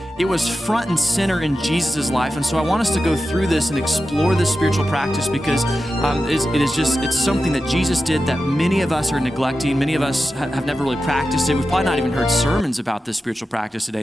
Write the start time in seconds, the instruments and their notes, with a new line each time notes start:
Already playing: double bass section C2, violin section A5
0.16 double bass section A#1, cello section A#2, viola section A#3 F4, violin section D5 A#5
0.27 viola section D4, violin section A#4 F5
0.38 viola section A#3 F4, violin section D5 D#6
0.49 viola section D4, violin section A#4 F5
0.60 double bass section A#1, cello section A#2, viola section A#3 F4, violin section D5 D6
0.71 viola section D4, violin section A#4 F5
0.82 viola section A#3 F4, violin section D5 C6
0.93 viola section D4, violin section A#4 F5
1.05 double bass section A#1, cello section A#2, viola section A#3 F4, violin section D5 A#5
1.16 viola section D4, violin section A#4 F5 A5
1.27 viola section A#3 F4, violin section D5 C6
1.39 viola section D4, violin section A#4 F5
1.50 cello section D2, double bass section D2, viola section D4 F4, violin section D5 A#5
1.61 viola section A#3 D4, violin section A#4 F5
1.72 viola section D4 F4, violin section D5 G5
1.83 viola section A#3 D4, violin section A#4 F5
1.94 cello section D2, double bass section D2, viola section D4 F4, violin section D5 G5
2.05 viola section A#3 D4, violin section A#4 F5
2.16 viola section D4 F4, violin section D5 A5
2.27 viola section A#3 D4, violin section A#4 F5
2.39 cello section D2, double bass section D2, viola section D4 F4, violin section D5 A#5
2.50 viola section A#3 D4, violin section A#4 F5
2.61 viola section D4 F4, violin section D5 D6
2.71 viola section A#3 D4, violin section A#4 F5
2.83 cello section D#2, double bass section D#2, viola section G3 G4, violin section D#5 G5 D#6
2.94 viola section A#3 D#4, violin section A#4 A#5
3.05 viola section G3 G4, violin section D#5 G5 A6
3.15 viola section A#3 D#4, violin section A#4 A#5
3.25 cello section D#2, double bass section D#2, viola section G3 G4, violin section D#5 G5 G6
3.37 viola section A#3 D#4, violin section A#4 A#5
3.48 viola section G3 G4, violin section D#5 G5 F6
3.59 viola section A#3 D#4, violin section A#4 A#5
3.70 cello section D#2, double bass section D#2, viola section G3 G4, violin section D#5 G5 D#6
3.81 viola section A#3 D#4, violin section A#4 A#5 D6
3.92 viola section G3 G4, violin section D#5 G5 F6
4.03 viola section A#3 D#4, violin section A#4 A#5
4.13 double bass section G1, cello section G2, viola section G3 G4, violin section D#5 G5 D#6
4.24 viola section A#3 D#4, violin section A#4 A#5
4.34 viola section G3 G4, violin section D#5 G5 C6
4.45 viola section A#3 D#4, violin section A#4 A#5
4.57 double bass section G1, cello section G2, viola section G3 G4, violin section D#5 G5 C6
4.67 viola section A#3 D#4, violin section A#4 A#5
4.78 viola section G3 G4, violin section D#5 G5 D6
4.89 viola section A#3 D#4, violin section A#4 A#5
4.99 double bass section G1, cello section G2, viola section G3 G4, violin section D#5 G5 D#6
5.11 viola section A#3 D#4, violin section A#4 A#5
5.21 viola section G3 G4, violin section D#5 G5
5.32 viola section A#3 D#4, violin section A#4 A#5
5.43 double bass section A#1, cello section A#2, viola section A#3 G4, violin section D5 G5 D6
5.55 viola section D4 A#4, violin section A#4 A#5
5.66 viola section A#3 G4, violin section D5 G5 G6
5.77 viola section D4 A#4, violin section A#4 A#5
5.87 double bass section A#1, cello section A#2, viola section A#3 G4, violin section D5 G5 F6
5.99 viola section D4 A#4, violin section A#4 A#5
6.09 viola section A#3 G4, violin section D5 G5 E6
6.19 viola section D4 A#4, violin section A#4 A#5
6.30 double bass section A#1, cello section A#2, viola section A#3 G4, violin section D5 G5 D6
6.41 viola section D4 A#4, violin section A#4 A#5 C6
6.52 viola section A#3 G4, violin section D5 G5
6.62 viola section D4 A#4, violin section A#4 A#5
6.72 double bass section C2, cello section C3, viola section A#3 G4, violin section C5 G5 E6
6.82 violin section A#4 E5
6.86 viola section C4 E4
6.93 violin section C5 G5 G6
6.97 viola section A#3 G4
7.05 viola section C4 E4, violin section A#4 E5
7.16 double bass section C2, cello section C3, viola section A#3 G4, violin section C5 G5 F6
7.27 viola section C4 E4, violin section A#4 E5
7.38 viola section A#3 G4, violin section C5 G5 E6
7.50 viola section C4 E4, violin section A#4 E5
7.61 double bass section C2, cello section C3, viola section A#3 G4, violin section C5 G5 D6
7.72 viola section C4 E4, violin section A#4 E5 C6
7.83 viola section A#3 G4, violin section C5 G5
7.93 viola section C4 E4, violin section A#4 E5
8.04 double bass section F1, cello section F2, viola section A3 F4, violin section C5 A5
8.15 viola section C4 A4, violin section A4 C6
8.27 viola section A3 F4, violin section C5 A5 D6
8.39 viola section C4 A4, violin section A4 C6
8.50 double bass section F1, cello section F2, viola section A3 F4, violin section C5 A5 C6
8.60 viola section C4 A4, violin section A4 C6
8.73 viola section A3 F4, violin section C5 A5 A#5
8.84 viola section C4 A4, violin section A4 C6
8.96 double bass section A#1, cello section A#2, viola section A#3 G4, violin section G4 D5 A5
9.08 viola section G3 D4, violin section A#4 G5
9.19 viola section A#3 G4, violin section G4 D5 G5
9.31 viola section G3 D4, violin section A#4 G5
9.42 double bass section C2, cello section C3, viola section E3 G4, violin section E4 C5 F5
9.55 viola section G3 E4, violin section G4 E5
9.66 viola section E3 G4, violin section E4 C5
9.78 viola section G3 E4, violin section G4 E5
9.88 double bass section C2, cello section C3, viola section E3 G4, violin section E4 C5 E5
10.01 viola section G3 E4, violin section G4 E5
10.12 viola section E3 G4, violin section E4 C5
10.24 viola section G3 E4, violin section G4 E5
10.34 double bass section C2, cello section C3, viola section E3 G4, violin section E4 C5
10.46 viola section G3 E4, violin section G4 E5
10.58 viola section E3 G4, violin section E4 C5 E5
10.69 viola section G3 E4, violin section G4 E5
10.80 double bass section F1, cello section F2, viola section C4 A4, violin section A4 F5
11.01 violin section A#5
11.23 viola section C4 A4, violin section C5 A5
11.48 violin section G5
11.69 viola section C4 A4, violin section F5
11.82 violin section E5
11.92 violin section G5
12.12 double bass section A#1, cello section A#2, viola section D4 A#4, violin section D5 F5
12.36 violin section D5
12.57 viola section D4 A#4, violin section F4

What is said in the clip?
it was front and center in Jesus' life. And so I want us to go through this and explore this spiritual practice because um, it is just, it's something that Jesus did that many of us us are neglecting. Many of us have never really practiced it. We've probably not even heard sermons about this spiritual practice today.